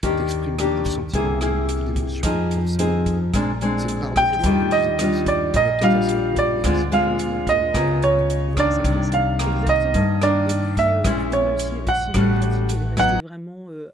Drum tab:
HH |xxxxxxxx|xxxxxxxx|xxxxxxxx|xxxxxxxx|
SD |--r--r--|r---r--r|--r--r--|r---r--r|
BD |o--oo--o|o--oo--o|o--oo--o|o--oo--o|

HH |xxxxxxxx|xxxxxxxx|
SD |--r--r--|r---r--r|
BD |o--oo--o|o--oo--o|